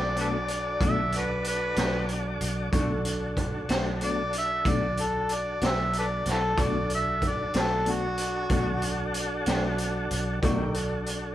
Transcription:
0.00 0.77 B1 medium
0.00 2.69 D4 soft
0.00 2.69 D4 medium
0.00 2.69 F#4 medium
0.00 2.69 A4 medium
0.00 2.69 A4 soft
0.00 0.18 D5 medium
0.00 2.70 D5 medium
0.00 2.70 C#6 medium
0.16 0.36 B2 soft
0.16 0.36 A3 medium
0.16 0.36 D4 medium
0.16 0.37 F#4 medium
0.16 closed hi-hat soft
0.21 0.28 A4 soft
0.21 0.27 B4 soft
0.21 0.81 D5 medium
0.48 closed hi-hat soft
0.81 1.73 B1 medium
0.81 1.00 B2 medium
0.81 1.01 A3 medium
0.81 1.01 D4 medium
0.81 1.01 F#4 medium
0.81 kick medium
0.81 closed hi-hat medium
0.85 1.14 E5 medium
1.12 closed hi-hat soft
1.17 1.24 D4 soft
1.17 1.24 F#4 soft
1.17 1.46 B4 medium
1.44 2.09 B4 medium
1.44 closed hi-hat soft
1.76 2.37 B1 medium
1.76 1.97 A3 soft
1.76 1.97 D4 soft
1.76 1.96 F#4 soft
1.76 snare medium
1.76 closed hi-hat medium
2.09 closed hi-hat soft
2.41 2.70 B1 medium
2.41 closed hi-hat soft
2.71 3.65 B1 medium
2.71 2.92 B2 medium
2.71 2.92 A3 medium
2.71 6.53 D4 medium
2.71 2.93 D4 medium
2.71 6.55 D4 medium
2.71 6.54 F#4 medium
2.71 2.93 F#4 medium
2.71 6.53 A4 soft
2.71 6.54 A4 medium
2.71 6.54 C#6 medium
2.71 kick medium
2.71 closed hi-hat medium
3.05 closed hi-hat medium
3.37 kick medium
3.37 closed hi-hat medium
3.69 4.61 B1 medium
3.69 3.89 A3 soft
3.69 3.89 D4 soft
3.69 3.88 F#4 soft
3.69 snare medium
3.69 closed hi-hat medium
4.01 4.21 B2 soft
4.01 4.21 A3 soft
4.01 4.21 D4 soft
4.01 4.22 F#4 soft
4.01 4.34 D5 medium
4.01 closed hi-hat medium
4.33 closed hi-hat soft
4.38 4.70 E5 medium
4.65 5.57 B1 medium
4.65 4.85 B2 medium
4.65 4.85 A3 medium
4.65 4.86 D4 medium
4.65 4.86 F#4 medium
4.65 5.03 D5 medium
4.65 kick medium
4.65 closed hi-hat medium
4.97 closed hi-hat soft
5.01 5.36 A4 medium
5.29 closed hi-hat soft
5.34 5.69 D5 medium
5.61 6.22 B1 medium
5.61 5.82 A3 soft
5.61 5.82 D4 soft
5.61 5.81 F#4 soft
5.61 snare medium
5.61 closed hi-hat medium
5.67 5.96 E5 medium
5.93 closed hi-hat soft
5.99 6.06 A4 soft
5.99 6.05 B4 soft
5.99 6.27 D5 medium
6.26 6.55 B1 medium
6.26 snare soft
6.26 closed hi-hat soft
6.30 6.39 E4 medium
6.30 6.39 F#4 medium
6.30 6.64 A4 medium
6.57 7.50 B1 medium
6.57 6.77 B2 medium
6.57 6.77 A3 medium
6.57 10.39 D4 soft
6.57 10.40 D4 medium
6.57 6.78 D4 medium
6.57 10.40 F#4 medium
6.57 6.78 F#4 medium
6.57 10.39 A4 soft
6.57 10.40 A4 medium
6.57 10.39 C#6 soft
6.57 kick medium
6.57 closed hi-hat medium
6.62 6.91 D5 medium
6.90 closed hi-hat soft
6.95 7.29 E5 medium
7.22 kick medium
7.22 closed hi-hat soft
7.27 7.56 D5 medium
7.54 8.47 B1 medium
7.54 7.74 A3 soft
7.54 7.74 D4 soft
7.54 7.73 F#4 soft
7.54 snare medium
7.54 closed hi-hat medium
7.59 7.93 A4 medium
7.86 8.05 B2 soft
7.86 8.06 A3 soft
7.86 8.06 D4 soft
7.86 8.07 F#4 medium
7.86 closed hi-hat medium
7.91 9.13 F#4 medium
8.18 closed hi-hat medium
8.50 9.43 B1 medium
8.50 8.70 B2 medium
8.50 8.70 A3 medium
8.50 8.71 D4 medium
8.50 8.71 F#4 medium
8.50 kick medium
8.50 closed hi-hat medium
8.82 closed hi-hat medium
9.14 closed hi-hat medium
9.46 10.07 B1 medium
9.46 9.67 A3 soft
9.46 9.66 D4 soft
9.46 9.66 F#4 soft
9.46 snare medium
9.46 closed hi-hat medium
9.78 closed hi-hat medium
10.11 10.41 B1 medium
10.11 closed hi-hat soft
10.42 11.35 B1 medium
10.42 10.62 B2 medium
10.42 10.75 D#3 medium
10.42 10.63 A3 medium
10.42 10.75 A#3 soft
10.42 10.74 D4 soft
10.42 11.35 D4 medium
10.42 10.63 D4 medium
10.42 10.63 F#4 medium
10.42 10.75 G4 medium
10.42 11.35 A4 soft
10.42 11.35 C#6 medium
10.42 kick medium
10.42 closed hi-hat medium
10.74 11.35 D4 medium
10.74 11.35 F#4 medium
10.74 11.35 A4 medium
10.74 closed hi-hat soft
11.06 closed hi-hat soft

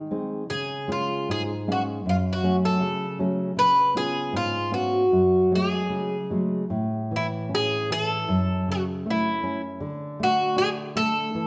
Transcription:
0.00 0.48 D#3 soft
0.11 0.43 G#3 soft
0.11 0.42 C4 soft
0.11 0.43 D#4 soft
0.50 1.27 C#3 medium
0.50 0.91 G#4 medium
0.88 1.51 G#3 soft
0.88 1.52 C#4 soft
0.88 1.52 F4 soft
0.92 1.31 F4 medium
1.29 2.04 G#2 medium
1.29 1.41 G#4 medium
1.67 1.98 G#3 soft
1.67 1.99 C#4 soft
1.67 1.99 F5 soft
1.72 1.82 F#4 medium
2.06 2.80 F#2 medium
2.06 2.16 F4 medium
2.33 2.56 F#4 medium
2.43 3.05 F#3 soft
2.43 3.05 A3 soft
2.43 3.05 C#4 soft
2.65 3.18 A4 medium
2.80 3.55 C#3 medium
3.19 3.50 F#3 soft
3.19 3.50 A3 soft
3.19 3.50 C#4 soft
3.57 4.31 C#3 medium
3.57 3.97 B4 medium
3.95 4.57 B3 soft
3.95 4.57 C#4 soft
3.95 4.58 F4 soft
3.95 4.36 G#4 medium
4.33 5.09 G#2 medium
4.33 4.73 F4 medium
4.71 5.03 B3 soft
4.71 5.03 C#4 soft
4.71 5.54 F#4 medium
4.71 5.04 F5 medium
5.12 5.88 F#2 medium
5.51 6.15 F#3 soft
5.51 6.15 G#3 soft
5.51 6.15 A3 soft
5.55 6.29 G#4 medium
5.90 6.68 C#3 soft
6.30 6.63 F#3 soft
6.30 6.63 G#3 soft
6.30 6.63 A3 soft
6.70 8.25 A2 medium
7.11 7.50 E3 soft
7.16 7.26 E4 medium
7.49 7.88 C#4 soft
7.55 7.92 G#4 medium
7.91 8.28 E3 medium
7.91 8.71 A4 medium
8.29 9.77 F#2 medium
8.68 9.05 C#3 soft
8.68 8.81 F#4 medium
9.06 9.42 A3 soft
9.10 9.61 E4 medium
9.43 9.80 C#4 medium
9.80 11.29 D3 medium
10.20 10.56 A3 soft
10.20 10.57 F#4 medium
10.56 10.94 D4 soft
10.56 10.68 G#4 medium
10.96 11.33 A3 medium
10.96 11.46 A4 medium
11.35 11.46 E3 medium

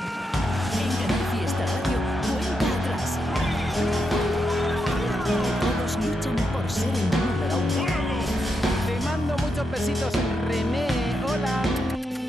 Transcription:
0.33 0.66 F#1 medium
0.33 2.23 F#2 medium
0.33 kick medium
0.33 closed hi-hat medium
0.71 1.04 F#1 medium
0.71 2.23 A3 medium
0.71 closed hi-hat soft
0.90 closed hi-hat medium
1.09 1.74 F#1 medium
1.09 2.98 F#4 medium
1.09 kick medium
1.09 snare medium
1.09 closed hi-hat medium
1.47 2.98 C#4 medium
1.47 closed hi-hat soft
1.67 closed hi-hat medium
1.85 2.17 C#2 medium
1.85 2.60 F#3 medium
1.85 kick loud
1.85 closed hi-hat medium
2.22 2.55 C#2 medium
2.22 2.99 A3 medium
2.22 closed hi-hat medium
2.41 closed hi-hat medium
2.60 2.93 F#1 medium
2.60 2.99 F#3 medium
2.60 kick medium
2.60 snare medium
2.60 closed hi-hat medium
2.80 snare soft
2.98 3.31 E1 medium
2.98 3.37 E2 medium
2.98 closed hi-hat medium
3.35 3.68 E1 medium
3.35 5.25 E2 medium
3.35 kick medium
3.35 closed hi-hat medium
3.73 4.07 E1 medium
3.73 5.25 G#3 medium
3.73 closed hi-hat medium
3.92 closed hi-hat soft
4.11 4.76 E1 medium
4.11 6.00 G#4 medium
4.11 kick medium
4.11 snare medium
4.11 closed hi-hat soft
4.49 6.37 B3 medium
4.49 closed hi-hat medium
4.86 5.19 B1 medium
4.86 5.62 E3 medium
4.86 kick medium
4.86 closed hi-hat soft
5.24 5.56 B1 medium
5.24 6.01 G#3 medium
5.24 closed hi-hat medium
5.44 closed hi-hat soft
5.62 5.94 E1 medium
5.62 6.38 E3 medium
5.62 kick medium
5.62 snare medium
5.62 closed hi-hat soft
5.99 6.32 G#1 medium
5.99 6.38 G#3 medium
5.99 closed hi-hat soft
6.38 6.70 F#1 medium
6.38 8.26 F#2 medium
6.38 kick medium
6.38 closed hi-hat medium
6.75 7.08 F#1 medium
6.75 8.26 A3 medium
6.75 closed hi-hat medium
6.94 closed hi-hat medium
7.12 7.77 F#1 medium
7.12 9.02 F#4 medium
7.12 kick loud
7.12 snare medium
7.12 closed hi-hat medium
7.50 9.02 C#4 medium
7.50 closed hi-hat medium
7.69 closed hi-hat medium
7.88 8.21 C#2 medium
7.88 8.63 F#3 medium
7.88 kick loud
7.88 closed hi-hat medium
8.26 8.58 C#2 medium
8.26 9.02 A3 medium
8.26 closed hi-hat medium
8.45 closed hi-hat medium
8.63 8.96 F#1 medium
8.63 9.02 F#3 medium
8.63 kick medium
8.63 snare medium
8.63 closed hi-hat medium
9.01 9.34 E1 medium
9.01 9.39 E2 medium
9.01 closed hi-hat medium
9.38 9.71 E1 medium
9.38 11.28 E2 medium
9.38 kick medium
9.38 closed hi-hat medium
9.76 10.09 E1 medium
9.76 11.27 G#3 medium
9.76 closed hi-hat medium
9.95 closed hi-hat medium
10.14 10.78 E1 medium
10.14 11.95 E4 medium
10.14 kick medium
10.14 snare medium
10.14 closed hi-hat medium
10.52 11.95 B3 medium
10.52 closed hi-hat soft
10.89 11.22 B1 medium
10.89 11.65 E3 medium
10.89 kick loud
10.89 closed hi-hat medium
11.27 11.59 B1 medium
11.27 11.95 G#3 medium
11.27 closed hi-hat soft
11.46 closed hi-hat soft
11.64 11.95 E3 medium
11.64 kick medium
11.64 snare medium
11.64 closed hi-hat soft

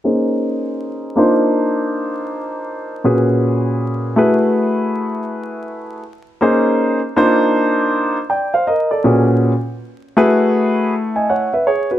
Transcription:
0.04 1.14 A#3 medium
0.04 1.17 C#4 medium
0.04 1.16 D#4 medium
0.04 1.17 G#4 medium
0.04 1.17 C5 medium
1.16 3.00 A#3 medium
1.16 3.01 D4 medium
1.16 3.01 D#4 medium
1.16 3.01 F4 medium
1.16 3.01 C5 medium
3.04 4.17 A#2 medium
3.04 4.17 C#4 medium
3.04 4.16 F#4 medium
3.04 4.16 G#4 medium
3.04 4.17 B4 medium
4.16 6.00 A3 medium
4.16 6.01 E4 medium
4.16 6.01 F#4 medium
4.16 6.01 G#4 medium
4.16 6.01 B4 medium
6.41 6.98 A#3 medium
6.41 6.98 C#4 medium
6.41 6.98 D#4 medium
6.41 6.99 G#4 medium
6.41 6.99 C5 medium
7.16 8.16 A#3 medium
7.16 8.16 D4 medium
7.16 8.16 D#4 medium
7.16 8.16 F4 medium
7.16 8.16 C5 loud
8.30 8.53 D5 soft
8.30 8.52 G5 medium
8.54 8.67 C5 medium
8.54 8.67 F5 medium
8.67 8.90 A#4 medium
8.67 8.90 D#5 medium
8.91 9.27 A4 soft
8.91 9.26 D5 medium
9.04 9.51 A#2 medium
9.04 9.51 C#4 medium
9.04 9.52 F#4 medium
9.04 9.52 G#4 medium
9.04 9.52 B4 medium
10.17 11.46 A3 medium
10.17 11.46 E4 medium
10.17 10.92 F#4 medium
10.17 10.92 G#4 medium
10.17 10.92 B4 loud
11.16 11.29 D#5 soft
11.16 11.29 G#5 medium
11.29 11.52 C#5 medium
11.29 11.52 F#5 medium
11.53 11.67 B4 medium
11.53 11.66 E5 medium
11.67 11.90 G#4 medium
11.67 11.89 C#5 medium
11.91 11.98 F#4 soft
11.91 11.98 B4 medium

